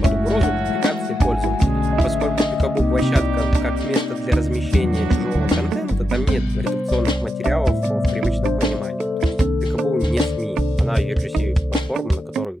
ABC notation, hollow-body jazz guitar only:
X:1
M:4/4
L:1/16
Q:"Swing 16ths" 1/4=77
K:Amix
V:1 name="Hollow-body jazz guitar"
C z D z3 D E z2 E D D z2 _E | E z D z3 _E z3 B, z2 A, z B, | =C z D z3 D E z2 E D D z2 E | =C z D z3 D z3 _E z2 D z C |]